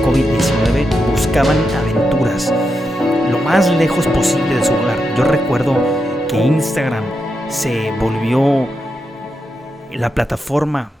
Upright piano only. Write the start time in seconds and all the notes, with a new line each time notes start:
Already playing: A2 E3 A3 E4 F#4 G#4 B4 C#5
0.39 A3 E4 C#5
0.91 A3 E4 F#4
1.43 A3 E4 C#5
1.95 B2 F#3 B3 D4 C#5
2.46 B3 D4 C#5
2.99 B3 D4 E4
3.52 B3 D4 C#5
4.06 B2 F#3 B3 D4 E4
4.60 B3 D4 C#5
5.17 B3 D4 B4
5.24 C#5
5.75 B3 D4 B4
6.33 A1 A3 E4 C#5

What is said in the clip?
COVID-19 buscaban aventuras lo más lejos posible de su hogar, yo recuerdo que Instagram se volvió la plataforma